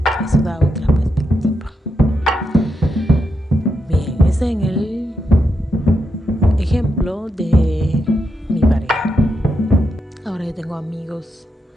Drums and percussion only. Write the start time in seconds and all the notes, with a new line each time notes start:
0.06 taiko rim
0.20 taiko high
0.32 taiko low-mid, taiko mid, taiko high
0.61 taiko low-mid, taiko mid
0.76 taiko high
0.88 taiko, taiko low-mid, taiko mid, taiko high
1.17 taiko low-mid, taiko mid
1.31 taiko low-mid, taiko mid, taiko high
1.45 taiko high
1.86 taiko high
1.99 taiko, taiko low-mid, taiko mid, taiko high
2.27 taiko rim
2.41 taiko high
2.55 taiko low-mid, taiko mid, taiko high
2.82 taiko low-mid, taiko mid
2.96 taiko high
3.10 taiko, taiko low-mid, taiko mid, taiko high
3.51 taiko low-mid, taiko mid, taiko high
3.66 taiko high
3.93 taiko low-mid, taiko mid
4.07 taiko high
4.20 taiko, taiko low-mid, taiko mid, taiko high
4.63 taiko low-mid, taiko mid, taiko high
4.76 taiko high
5.18 taiko high
5.31 taiko, taiko low-mid, taiko mid, taiko high
5.73 taiko low-mid, taiko mid, taiko high
5.87 taiko low-mid, taiko mid, taiko high
6.14 taiko high
6.28 taiko low-mid, taiko mid, taiko high
6.42 taiko, taiko low-mid, taiko mid, taiko high
6.71 taiko low-mid, taiko mid
6.84 taiko low-mid, taiko mid, taiko high
6.98 taiko high
7.40 taiko high
7.53 taiko, taiko low-mid, taiko mid, taiko high
7.81 taiko low-mid, taiko mid
7.94 taiko low-mid, taiko mid, taiko high
8.08 taiko high
8.50 taiko high
8.62 taiko, taiko low-mid, taiko mid, taiko high
8.90 taiko rim
9.05 taiko high
9.18 taiko low-mid, taiko mid, taiko high
9.45 taiko low-mid, taiko mid
9.59 taiko high
9.72 taiko, taiko low-mid, taiko mid, taiko high